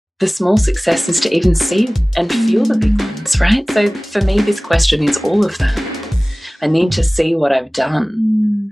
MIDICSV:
0, 0, Header, 1, 2, 480
1, 0, Start_track
1, 0, Tempo, 346821
1, 787, Time_signature, 4, 2, 24, 8
1, 12046, End_track
2, 0, Start_track
2, 0, Title_t, "Drums"
2, 787, Note_on_c, 9, 42, 97
2, 788, Note_on_c, 9, 36, 120
2, 926, Note_off_c, 9, 36, 0
2, 926, Note_off_c, 9, 42, 0
2, 1027, Note_on_c, 9, 42, 70
2, 1028, Note_off_c, 9, 42, 0
2, 1028, Note_on_c, 9, 42, 72
2, 1166, Note_off_c, 9, 42, 0
2, 1267, Note_on_c, 9, 38, 119
2, 1267, Note_on_c, 9, 42, 95
2, 1406, Note_off_c, 9, 38, 0
2, 1406, Note_off_c, 9, 42, 0
2, 1507, Note_on_c, 9, 37, 60
2, 1507, Note_on_c, 9, 42, 71
2, 1627, Note_off_c, 9, 42, 0
2, 1627, Note_on_c, 9, 38, 38
2, 1627, Note_on_c, 9, 42, 45
2, 1646, Note_off_c, 9, 37, 0
2, 1747, Note_off_c, 9, 42, 0
2, 1747, Note_on_c, 9, 42, 100
2, 1766, Note_off_c, 9, 38, 0
2, 1867, Note_off_c, 9, 42, 0
2, 1867, Note_on_c, 9, 42, 39
2, 1987, Note_off_c, 9, 42, 0
2, 1987, Note_on_c, 9, 42, 68
2, 1988, Note_off_c, 9, 42, 0
2, 1988, Note_on_c, 9, 36, 111
2, 1988, Note_on_c, 9, 42, 67
2, 2126, Note_off_c, 9, 36, 0
2, 2126, Note_off_c, 9, 42, 0
2, 2227, Note_on_c, 9, 38, 122
2, 2227, Note_on_c, 9, 42, 102
2, 2347, Note_off_c, 9, 42, 0
2, 2347, Note_on_c, 9, 37, 38
2, 2347, Note_on_c, 9, 42, 44
2, 2365, Note_off_c, 9, 38, 0
2, 2466, Note_off_c, 9, 42, 0
2, 2466, Note_on_c, 9, 42, 70
2, 2467, Note_off_c, 9, 42, 0
2, 2467, Note_on_c, 9, 42, 68
2, 2486, Note_off_c, 9, 37, 0
2, 2587, Note_off_c, 9, 42, 0
2, 2587, Note_on_c, 9, 38, 53
2, 2587, Note_on_c, 9, 42, 40
2, 2707, Note_off_c, 9, 42, 0
2, 2707, Note_on_c, 9, 36, 127
2, 2707, Note_on_c, 9, 42, 97
2, 2725, Note_off_c, 9, 38, 0
2, 2845, Note_off_c, 9, 42, 0
2, 2846, Note_off_c, 9, 36, 0
2, 2947, Note_on_c, 9, 42, 70
2, 3067, Note_on_c, 9, 38, 52
2, 3085, Note_off_c, 9, 42, 0
2, 3187, Note_off_c, 9, 38, 0
2, 3187, Note_on_c, 9, 38, 121
2, 3187, Note_on_c, 9, 42, 94
2, 3325, Note_off_c, 9, 38, 0
2, 3325, Note_off_c, 9, 42, 0
2, 3427, Note_on_c, 9, 42, 67
2, 3547, Note_on_c, 9, 38, 48
2, 3566, Note_off_c, 9, 42, 0
2, 3666, Note_on_c, 9, 42, 92
2, 3667, Note_off_c, 9, 42, 0
2, 3667, Note_on_c, 9, 42, 93
2, 3685, Note_off_c, 9, 38, 0
2, 3787, Note_off_c, 9, 42, 0
2, 3787, Note_on_c, 9, 42, 37
2, 3906, Note_off_c, 9, 42, 0
2, 3906, Note_on_c, 9, 42, 70
2, 3907, Note_off_c, 9, 42, 0
2, 3907, Note_on_c, 9, 36, 113
2, 3907, Note_on_c, 9, 38, 36
2, 3907, Note_on_c, 9, 42, 67
2, 4046, Note_off_c, 9, 36, 0
2, 4046, Note_off_c, 9, 38, 0
2, 4046, Note_off_c, 9, 42, 0
2, 4146, Note_on_c, 9, 38, 120
2, 4146, Note_on_c, 9, 42, 93
2, 4147, Note_off_c, 9, 38, 0
2, 4147, Note_off_c, 9, 42, 0
2, 4147, Note_on_c, 9, 38, 124
2, 4147, Note_on_c, 9, 42, 96
2, 4267, Note_on_c, 9, 37, 39
2, 4286, Note_off_c, 9, 38, 0
2, 4286, Note_off_c, 9, 42, 0
2, 4387, Note_on_c, 9, 42, 65
2, 4406, Note_off_c, 9, 37, 0
2, 4507, Note_off_c, 9, 42, 0
2, 4507, Note_on_c, 9, 37, 62
2, 4507, Note_on_c, 9, 42, 39
2, 4626, Note_off_c, 9, 42, 0
2, 4626, Note_on_c, 9, 42, 85
2, 4627, Note_off_c, 9, 42, 0
2, 4627, Note_on_c, 9, 36, 127
2, 4627, Note_on_c, 9, 42, 92
2, 4646, Note_off_c, 9, 37, 0
2, 4766, Note_off_c, 9, 36, 0
2, 4766, Note_off_c, 9, 42, 0
2, 4867, Note_on_c, 9, 42, 68
2, 5006, Note_off_c, 9, 42, 0
2, 5107, Note_on_c, 9, 38, 122
2, 5107, Note_on_c, 9, 42, 91
2, 5108, Note_off_c, 9, 38, 0
2, 5108, Note_off_c, 9, 42, 0
2, 5108, Note_on_c, 9, 38, 127
2, 5108, Note_on_c, 9, 42, 92
2, 5246, Note_off_c, 9, 38, 0
2, 5246, Note_off_c, 9, 42, 0
2, 5347, Note_on_c, 9, 37, 57
2, 5347, Note_on_c, 9, 42, 72
2, 5347, Note_on_c, 9, 46, 78
2, 5467, Note_off_c, 9, 42, 0
2, 5467, Note_on_c, 9, 42, 45
2, 5468, Note_on_c, 9, 38, 42
2, 5486, Note_off_c, 9, 37, 0
2, 5486, Note_off_c, 9, 46, 0
2, 5587, Note_off_c, 9, 42, 0
2, 5587, Note_on_c, 9, 42, 94
2, 5606, Note_off_c, 9, 38, 0
2, 5707, Note_off_c, 9, 42, 0
2, 5707, Note_on_c, 9, 42, 36
2, 5827, Note_off_c, 9, 42, 0
2, 5827, Note_on_c, 9, 36, 113
2, 5827, Note_on_c, 9, 38, 90
2, 5827, Note_on_c, 9, 42, 67
2, 5828, Note_off_c, 9, 42, 0
2, 5828, Note_on_c, 9, 42, 62
2, 5887, Note_off_c, 9, 38, 0
2, 5887, Note_off_c, 9, 42, 0
2, 5887, Note_on_c, 9, 38, 89
2, 5887, Note_on_c, 9, 42, 69
2, 5947, Note_off_c, 9, 38, 0
2, 5947, Note_off_c, 9, 42, 0
2, 5947, Note_on_c, 9, 38, 104
2, 5947, Note_on_c, 9, 42, 83
2, 5966, Note_off_c, 9, 36, 0
2, 6067, Note_off_c, 9, 38, 0
2, 6067, Note_off_c, 9, 42, 0
2, 6067, Note_on_c, 9, 38, 120
2, 6067, Note_on_c, 9, 42, 90
2, 6068, Note_off_c, 9, 38, 0
2, 6068, Note_off_c, 9, 42, 0
2, 6068, Note_on_c, 9, 38, 127
2, 6068, Note_on_c, 9, 42, 93
2, 6187, Note_off_c, 9, 42, 0
2, 6187, Note_on_c, 9, 37, 37
2, 6187, Note_on_c, 9, 42, 45
2, 6206, Note_off_c, 9, 38, 0
2, 6307, Note_off_c, 9, 42, 0
2, 6307, Note_on_c, 9, 42, 71
2, 6308, Note_on_c, 9, 46, 77
2, 6326, Note_off_c, 9, 37, 0
2, 6427, Note_on_c, 9, 38, 53
2, 6428, Note_off_c, 9, 42, 0
2, 6428, Note_on_c, 9, 42, 37
2, 6446, Note_off_c, 9, 46, 0
2, 6547, Note_off_c, 9, 42, 0
2, 6547, Note_on_c, 9, 42, 88
2, 6548, Note_off_c, 9, 42, 0
2, 6548, Note_on_c, 9, 36, 125
2, 6548, Note_on_c, 9, 42, 91
2, 6565, Note_off_c, 9, 38, 0
2, 6686, Note_off_c, 9, 36, 0
2, 6686, Note_off_c, 9, 42, 0
2, 6787, Note_on_c, 9, 42, 71
2, 6788, Note_off_c, 9, 42, 0
2, 6788, Note_on_c, 9, 42, 67
2, 6907, Note_on_c, 9, 38, 52
2, 6926, Note_off_c, 9, 42, 0
2, 7027, Note_off_c, 9, 38, 0
2, 7027, Note_on_c, 9, 38, 121
2, 7027, Note_on_c, 9, 42, 93
2, 7028, Note_off_c, 9, 38, 0
2, 7028, Note_off_c, 9, 42, 0
2, 7028, Note_on_c, 9, 38, 122
2, 7028, Note_on_c, 9, 42, 88
2, 7166, Note_off_c, 9, 38, 0
2, 7166, Note_off_c, 9, 42, 0
2, 7268, Note_on_c, 9, 42, 71
2, 7268, Note_on_c, 9, 46, 80
2, 7388, Note_on_c, 9, 38, 49
2, 7406, Note_off_c, 9, 42, 0
2, 7406, Note_off_c, 9, 46, 0
2, 7507, Note_on_c, 9, 42, 94
2, 7508, Note_off_c, 9, 42, 0
2, 7508, Note_on_c, 9, 42, 91
2, 7526, Note_off_c, 9, 38, 0
2, 7628, Note_off_c, 9, 42, 0
2, 7628, Note_on_c, 9, 42, 35
2, 7747, Note_off_c, 9, 42, 0
2, 7747, Note_on_c, 9, 38, 106
2, 7747, Note_on_c, 9, 42, 79
2, 7748, Note_off_c, 9, 38, 0
2, 7748, Note_off_c, 9, 42, 0
2, 7748, Note_on_c, 9, 36, 114
2, 7748, Note_on_c, 9, 38, 37
2, 7748, Note_on_c, 9, 42, 61
2, 7867, Note_off_c, 9, 38, 0
2, 7867, Note_off_c, 9, 42, 0
2, 7867, Note_on_c, 9, 38, 110
2, 7867, Note_on_c, 9, 42, 80
2, 7886, Note_off_c, 9, 36, 0
2, 7987, Note_off_c, 9, 38, 0
2, 7987, Note_off_c, 9, 42, 0
2, 7987, Note_on_c, 9, 38, 126
2, 7987, Note_on_c, 9, 42, 90
2, 8107, Note_off_c, 9, 42, 0
2, 8107, Note_on_c, 9, 42, 39
2, 8108, Note_on_c, 9, 37, 36
2, 8126, Note_off_c, 9, 38, 0
2, 8227, Note_off_c, 9, 42, 0
2, 8227, Note_on_c, 9, 38, 107
2, 8227, Note_on_c, 9, 42, 80
2, 8228, Note_on_c, 9, 46, 82
2, 8246, Note_off_c, 9, 37, 0
2, 8347, Note_off_c, 9, 38, 0
2, 8347, Note_off_c, 9, 42, 0
2, 8347, Note_on_c, 9, 38, 107
2, 8347, Note_on_c, 9, 42, 80
2, 8348, Note_off_c, 9, 42, 0
2, 8348, Note_on_c, 9, 37, 55
2, 8348, Note_on_c, 9, 42, 36
2, 8366, Note_off_c, 9, 46, 0
2, 8468, Note_on_c, 9, 36, 114
2, 8468, Note_on_c, 9, 49, 89
2, 8486, Note_off_c, 9, 37, 0
2, 8486, Note_off_c, 9, 38, 0
2, 8486, Note_off_c, 9, 42, 0
2, 8606, Note_off_c, 9, 36, 0
2, 8606, Note_off_c, 9, 49, 0
2, 9428, Note_on_c, 9, 47, 63
2, 9548, Note_on_c, 9, 43, 78
2, 9566, Note_off_c, 9, 47, 0
2, 9668, Note_on_c, 9, 36, 96
2, 9686, Note_off_c, 9, 43, 0
2, 9806, Note_off_c, 9, 36, 0
2, 12046, End_track
0, 0, End_of_file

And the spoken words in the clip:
the small successes to even see and feel mm. the big mm. ones, right? So for me, this question is all of that. I need to see what I've done.